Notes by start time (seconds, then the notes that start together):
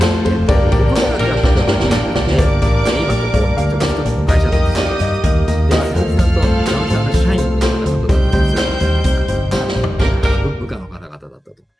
Already playing: F4 C5 A5
0.01 A3 C4 F4 A4 C5, snare, clap, ride, tambourine
0.24 F2 A3 C4 F4 A4 C5, ride, tambourine
0.38 F1
0.48 G1 A#3 D4 G4 A#4 D5 G5, kick, ride, tambourine
0.72 A1 A#3 D4 G4 A#4 D5, kick, ride, tambourine
0.96 A#3 D4 G4 A#4 D5, snare, clap, ride, tambourine
1.09 muted fingered electric bass stroke
1.19 A#1 G3 A#3 D4 G4 A#4 D5, ride, tambourine
1.44 A#3 D4 G4 A#4 D5, kick, snare, tambourine
1.56 G2, snare
1.67 G2 A#3 D4 G4 A#4 D5, snare, tambourine
1.80 G1, snare
1.91 A#1 A#3 D4 G4 A#4 D5, snare, clap, tambourine
2.14 C2 A#3 D4 G4 A#4 D5, snare, tambourine
2.27 D2, snare
2.38 G1 G3 A#3 D4 G4 A#4 D5 D6, kick, closed hi-hat, tambourine
2.62 A1 A#3 D4 G4 A#4 D5, kick, snare, closed hi-hat, tambourine
2.85 A#3 D4 G4 A#4 D5, snare, clap, closed hi-hat, tambourine
2.98 muted fingered electric bass stroke
3.09 A#1 A#3 D4 G4 A#4 D5, closed hi-hat, tambourine
3.33 G2 A#3 D4 G4 A#4 D5, kick, closed hi-hat
3.56 D2 A#3 D4 G4 A#4 F5, closed hi-hat, tambourine
3.81 A#3 D4 G4 A#4 D5, snare, clap, closed hi-hat, tambourine
4.04 A#1 A#3 D4 G4 A#4 D5, closed hi-hat, tambourine
4.17 D2
4.28 D#2 D#3 A#3 D#4 G4 A#4 D#5 D#6, kick, closed hi-hat, tambourine
4.52 F2 A#3 D#4 G4 A#4 D#5, kick, closed hi-hat, tambourine
4.76 A#3 D#4 G4 A#4 D5, snare, clap, closed hi-hat, tambourine
4.88 muted fingered electric bass stroke
4.99 G2 A#3 D#4 G4 A#4 D#5, closed hi-hat, tambourine
5.23 D#2 A#3 D#4 G4 A#4 D#5, kick, closed hi-hat
5.48 D#2 A#3 D#4 G4 A#4 D#5, closed hi-hat, tambourine
5.71 A#3 D#4 G4 A#4 D#5, snare, clap, closed hi-hat, tambourine
5.94 F2 F3 A3 C4 F4 A4 C5 F5 F6, closed hi-hat, tambourine
6.07 D#2
6.19 F2, kick, closed hi-hat, tambourine
6.42 G2 A3 C4 F4 A4 C5, kick, snare, closed hi-hat, tambourine
6.66 A3 C4 F4 A4 C5, snare, clap, closed hi-hat, tambourine
6.79 muted fingered electric bass stroke
6.90 A2 A3 C4 F4 A4 C5, closed hi-hat, tambourine
7.14 F3 A3 C4 F4 A4 C5, kick, closed hi-hat, tambourine
7.38 C2 A3 C4 F4 A4 C5, closed hi-hat, tambourine
7.61 A3 C4 F4 A4 C5, snare, clap, closed hi-hat, tambourine
7.86 D2 A3 C4 F4 A4 C5, closed hi-hat, tambourine
7.97 A#1
8.09 C2 G3 C4 D#4 G4 C5 G5 G6, kick, closed hi-hat, tambourine
8.32 D2 G3 C4 D#4 G4 C5, kick, closed hi-hat, tambourine
8.57 G3 C4 D#4 G4 C5, snare, clap, closed hi-hat, tambourine
8.69 muted fingered electric bass stroke, snare
8.80 D#2 G3 C4 D#4 G4 C5, closed hi-hat, tambourine
9.04 C3 G3 C4 D#4 G4 C5, kick, closed hi-hat
9.28 G1 G3 C4 D#4 G4 C5, closed hi-hat
9.52 G3 C4 D#4 G4 C5, snare, clap, tambourine
9.68 snare
9.75 A#1 G3 C4 D#4 G4 C5, tambourine
9.84 F1, floor tom
9.99 G1 G3 A#3 D4 G4 A#4 G5 D6, kick, snare, tambourine
10.23 G1 G3 A#3 D4 G4 A#4 G5 D6, kick, crash, tambourine